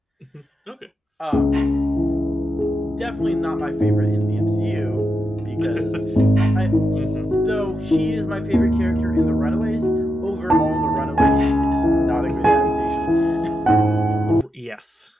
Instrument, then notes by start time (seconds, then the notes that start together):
upright piano
1.33 C#2
1.96 E3
2.59 G#4
3.20 E3
3.80 G#2
4.38 E3
4.97 G#4
5.56 E3
6.16 G#1
6.72 D#3
7.31 F#4
7.91 D#3
8.53 D#2
9.17 D#3
9.82 F#4
10.50 D#3 A5
11.18 C#2 G#5
11.83 E3
12.44 G#4 G#5
13.07 E3
13.66 G#2 F#5
14.29 E3